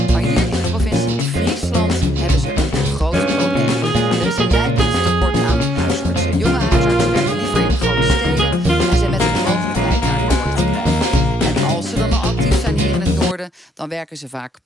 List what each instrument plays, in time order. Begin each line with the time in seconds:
Already playing: clean electric guitar F3 C#4 F4
0.08 fingered electric bass A#2, kick, closed hi-hat, shekere
0.23 clean electric guitar C#3 G#3 C#4 F4
0.36 clean electric guitar F3, muted clean electric guitar stroke, kick, snare, closed hi-hat, high conga, shekere
0.52 fingered electric bass F2, muted clean electric guitar stroke, snare, shekere
0.64 clean electric guitar F3, closed hi-hat, shekere
0.79 muted clean electric guitar stroke, kick, closed hi-hat, high conga
0.90 fingered electric bass A#2, clean electric guitar C#4 F4, muted clean electric guitar stroke, snare, closed hi-hat, low conga, shekere
1.07 muted clean electric guitar stroke, closed hi-hat, high conga, shekere
1.18 clean electric guitar C#3, muted clean electric guitar stroke, closed hi-hat, shekere
1.34 fingered electric bass F2, clean electric guitar G#3 C#4 F4
1.46 muted clean electric guitar stroke, snare, closed hi-hat, high conga, shekere
1.62 fingered electric bass F2, closed hi-hat, shekere
1.73 clean electric guitar F3 G#3 C#4 F4, closed hi-hat, high conga, shekere
1.89 muted clean electric guitar stroke, snare, closed hi-hat
2.01 fingered electric bass C#2, muted clean electric guitar stroke, closed hi-hat, low conga, shekere
2.16 clean electric guitar C#4 F4, high conga, shekere
2.29 fingered electric bass A#1, clean electric guitar C#3, kick, closed hi-hat, shekere
2.43 clean electric guitar G#3 C#4 F4, closed hi-hat
2.56 clean electric guitar D#3, muted clean electric guitar stroke, muted fingered electric bass stroke, kick, snare, closed hi-hat, high conga, shekere
2.72 fingered electric bass C#2, clean electric guitar C#3, muted clean electric guitar stroke, snare, closed hi-hat, shekere
2.84 closed hi-hat, shekere
2.99 muted clean electric guitar stroke, muted fingered electric bass stroke, kick
3.11 fingered electric bass G2, clean electric guitar G#3 C#4 F4, alto saxophone C#4, trumpet C#4, snare, closed hi-hat, low conga, shekere
3.27 muted clean electric guitar stroke, snare, closed hi-hat, high conga, shekere
3.39 clean electric guitar F3, muted clean electric guitar stroke, closed hi-hat, shekere
3.55 fingered electric bass A#2, clean electric guitar C#3 G#3 C#4 F4, closed hi-hat
3.67 muted clean electric guitar stroke, snare, closed hi-hat, high conga, shekere
3.82 clean electric guitar D#3, alto saxophone G#4, trumpet G#4, snare, shekere
3.94 fingered electric bass A#2, clean electric guitar G#3 C#4 F4, closed hi-hat, high conga, shekere
4.11 clean electric guitar F3, muted clean electric guitar stroke, snare, high conga
4.22 trumpet A#4, alto saxophone A#4, muted clean electric guitar stroke, closed hi-hat, low conga, shekere
4.37 fingered electric bass A#2, clean electric guitar F3 C#4 F4, alto saxophone G#4, trumpet G#4, high conga, shekere
4.50 fingered electric bass A#2, alto saxophone A#4, trumpet A#4, kick, closed hi-hat, shekere
4.65 clean electric guitar C#3 G#3 C#4 F4
4.77 clean electric guitar D#3, alto saxophone G#4, trumpet G#4, muted clean electric guitar stroke, kick, snare, closed hi-hat, high conga, shekere
4.93 fingered electric bass F2, muted clean electric guitar stroke, snare, shekere
5.06 clean electric guitar F3, closed hi-hat, shekere
5.20 muted clean electric guitar stroke, kick, closed hi-hat, high conga
5.33 fingered electric bass A#2, clean electric guitar C#4 F4, snare, open hi-hat, low conga, shekere
5.48 muted clean electric guitar stroke, kick, closed hi-hat, high conga, shekere
5.52 trumpet C#4, alto saxophone C#4
5.60 clean electric guitar C#3, muted clean electric guitar stroke, closed hi-hat, shekere
5.75 fingered electric bass F2, clean electric guitar G#3 C#4 F4, snare, high conga
5.88 muted clean electric guitar stroke, snare, closed hi-hat, high conga, shekere
6.04 fingered electric bass F2, closed hi-hat, high conga, shekere
6.15 clean electric guitar F3 G#3 C#4 F4, closed hi-hat, high conga, shekere
6.30 muted clean electric guitar stroke, closed hi-hat, low conga
6.43 fingered electric bass C#2, alto saxophone F4, trumpet F4, muted clean electric guitar stroke, snare, closed hi-hat, low conga, shekere
6.58 clean electric guitar C#4 F4, low conga, shekere
6.70 fingered electric bass A#1, clean electric guitar C#3 G#3 C#4 F4, alto saxophone F4, trumpet F4, kick, closed hi-hat, shekere
6.86 muted clean electric guitar stroke, snare
6.99 clean electric guitar D#3, snare, closed hi-hat, high conga, shekere
7.14 fingered electric bass G2, clean electric guitar C#3 G#3 C#4 F4, snare, closed hi-hat, shekere
7.26 alto saxophone G#4, closed hi-hat, shekere
7.30 trumpet G#4
7.41 muted clean electric guitar stroke, snare, high conga
7.54 fingered electric bass A#1, clean electric guitar G#3 C#4 F4, alto saxophone G#4, trumpet G#4, closed hi-hat, low conga, shekere
7.70 muted clean electric guitar stroke, kick, closed hi-hat, high conga, shekere
7.81 fingered electric bass A#1, clean electric guitar F3, alto saxophone A#4, trumpet A#4, muted clean electric guitar stroke, closed hi-hat, shekere
7.97 clean electric guitar C#3 G#3 C#4 F4, high conga
8.10 muted clean electric guitar stroke, kick, snare, closed hi-hat, high conga, shekere
8.24 fingered electric bass C#2, clean electric guitar D#3, closed hi-hat, low conga, shekere
8.37 clean electric guitar G#3 C#4 F4, alto saxophone G#4, trumpet G#4, closed hi-hat, high conga, shekere
8.52 clean electric guitar F3, muted clean electric guitar stroke, closed hi-hat
8.64 fingered electric bass D#2, trumpet F4, muted clean electric guitar stroke, open hi-hat, low conga, shekere
8.69 alto saxophone F4
8.79 clean electric guitar F3 C#4 F4, snare, high conga, shekere
8.92 fingered electric bass A#1, kick, closed hi-hat, shekere
9.08 clean electric guitar C#3, muted clean electric guitar stroke
9.19 clean electric guitar D#3, baritone saxophone A#3, muted clean electric guitar stroke, snare, closed hi-hat, high conga, shekere
9.35 fingered electric bass G2, clean electric guitar G#3 C#4 F4, snare, closed hi-hat, shekere
9.45 clean electric guitar F3, baritone saxophone G#3, closed hi-hat, shekere
9.63 muted clean electric guitar stroke, high conga
9.75 fingered electric bass A#1, clean electric guitar G#3 C#4 F4, baritone saxophone A#3, closed hi-hat, low conga, shekere
9.90 muted clean electric guitar stroke, kick, high conga, shekere
10.01 fingered electric bass A#1, clean electric guitar C#3, baritone saxophone A#3, muted clean electric guitar stroke, closed hi-hat, shekere
10.17 clean electric guitar G#3 C#4, muted clean electric guitar stroke, closed hi-hat, high conga
10.29 baritone saxophone G#3, muted clean electric guitar stroke, kick, snare, closed hi-hat, high conga, shekere
10.45 fingered electric bass C#2, shekere
10.56 clean electric guitar F3 G#3 C#4, baritone saxophone A#3, closed hi-hat, high conga, shekere
10.73 muted clean electric guitar stroke, closed hi-hat
10.85 fingered electric bass D#2, muted clean electric guitar stroke, snare, open hi-hat, low conga, shekere
11.01 clean electric guitar C#4 F4, snare, shekere
11.13 fingered electric bass A#1, clean electric guitar C#3, kick, closed hi-hat, shekere
11.27 muted clean electric guitar stroke
11.40 clean electric guitar D#3, muted clean electric guitar stroke, snare, closed hi-hat, high conga, shekere
11.55 fingered electric bass G2, clean electric guitar C#3 G#3 C#4 F4, snare, closed hi-hat, shekere
11.69 closed hi-hat, shekere
11.83 muted clean electric guitar stroke, snare
11.95 fingered electric bass A#1, clean electric guitar G#3 C#4 F4, closed hi-hat, low conga, shekere
12.11 muted clean electric guitar stroke, kick, closed hi-hat, high conga, shekere
12.23 fingered electric bass A#1, clean electric guitar F3, muted clean electric guitar stroke, closed hi-hat, shekere
12.38 clean electric guitar C#3 G#3 C#4 F4, high conga
12.50 muted clean electric guitar stroke, kick, snare, closed hi-hat, high conga, shekere
12.66 fingered electric bass C#2, clean electric guitar D#3, closed hi-hat, shekere
12.78 clean electric guitar G#3 C#4 F4, closed hi-hat, high conga, shekere
12.93 clean electric guitar F3, muted clean electric guitar stroke, closed hi-hat
13.05 fingered electric bass D#2, muted clean electric guitar stroke, open hi-hat, low conga, shekere
13.21 clean electric guitar F3 C#4 F4, snare, high conga, shekere